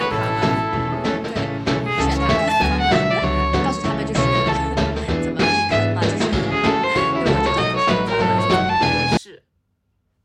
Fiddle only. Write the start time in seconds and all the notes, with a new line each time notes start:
0.00 B4
0.12 A4
1.86 G#4
1.99 A4
2.16 C#5
2.30 E5
2.48 A5
2.61 G#5
2.79 F#5
2.92 E5
3.10 D5
3.23 C#5
4.17 C#5
4.48 A4
5.40 G#5
5.71 E5
6.51 G#4
6.66 A4
6.83 C5
6.96 C#5
7.14 E4
7.28 A4
7.46 C#5
7.58 D#5
7.75 C#5
7.89 B4
8.08 A#4
8.21 A4
8.38 C#5
8.52 F#5
8.69 A5
8.83 G#5